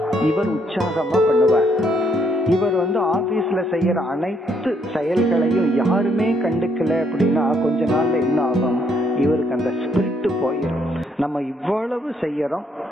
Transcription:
steel-string acoustic guitar
Already playing: A2 A4
0.13 C#5
0.43 A3
0.80 B4
1.10 E2 A4
1.48 F#4
1.78 A3
1.83 E4
2.13 C#4
2.46 B2
2.52 F#4
3.13 B3
3.81 F#3
4.48 B3 D#4
4.83 B4
5.16 F#2 A#3 C#4 F#4
5.51 C#4
5.85 F#3 A#3
6.19 F#4
6.52 C#3
6.87 C#4
7.19 F#3 A#3
7.54 E4
7.87 B2 B3 D#4 F#4
8.22 D#4
8.54 F#3 B3
8.89 F#4
9.23 F#2
9.59 D#4
9.94 F#3 B3
10.29 F#4
10.62 E2

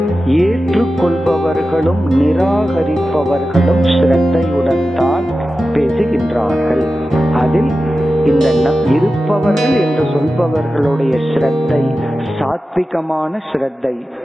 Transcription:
steel-string acoustic guitar
0.08 F2
0.39 C4
0.68 G4
0.98 C4
1.26 G4
1.55 G4
1.82 F2
2.11 C4
2.40 G4
2.68 C4
2.96 G4
3.26 G4
3.54 F2 F3 C4 F4
3.84 C4
4.13 F4
4.42 C4
4.71 F4
5.00 F4
5.29 D#2
5.59 A#3
5.89 D#4
6.19 A#3
6.49 D#4
6.81 G4
7.10 D#2 D#3 A#3 D4 G4
7.39 D#3
7.70 A#3
7.98 G4
8.27 C4
8.41 D4
8.57 G4
8.85 B2 D#3 B3 D#4 F#4
9.14 D#3
9.43 G#3
9.57 B3
9.72 F#4
9.99 C#3
10.27 B2
10.55 A#2
10.83 D#3
11.12 A#3
11.41 G4
11.68 C3
11.97 A#2
12.26 G#2

